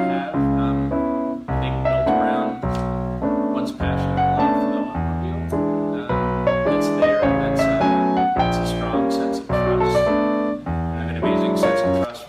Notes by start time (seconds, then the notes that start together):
Already playing: F#3 C#4 D#4 F4 F5
0.33 C#2 C#3
0.91 B3 C#4 E4
1.48 C2
1.85 E5
2.06 A3 A#3 C4 D4 E4 F#5
2.63 B1
3.22 A3 B3 C#4 D4
3.80 F#1
4.17 F#5
4.37 A3 B3 C#4 D4 A5
4.94 E2
5.52 E3 G#3 D4
6.09 B1 B4
6.47 C#5
6.65 E3 G#3 D4 D5
7.02 D#5
7.19 A1 C5 C#5
7.23 C#3
7.59 E5
7.80 F#3 A3 B3 C#4 G#5
8.17 F#5
8.36 A#1 G5
8.93 G3 A#3 C#4
9.49 B1 D5
9.66 F#4
9.80 A4
9.95 D5
10.06 A3 B3 D4
10.66 E2
11.22 F#3 G#3 D4 E4
11.63 F4 A#4 C#5
11.84 F#2